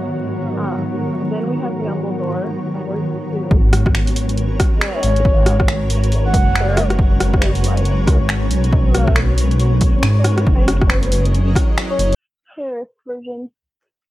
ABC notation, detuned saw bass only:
X:1
M:4/4
L:1/16
Q:"Swing 16ths" 1/4=138
K:G#m
V:1 name="Detuned saw bass" clef=bass
z16 | z16 | G,,,8- G,,,2 z4 G,,,2 | G,,,8- G,,,2 F,,,6- |
F,,,8- F,,,2 C,, G,,,3 B,,,2- | B,,,8- B,,,3 F,,, G,,4 | F,,,8- F,,,2 z4 F,,,2 |]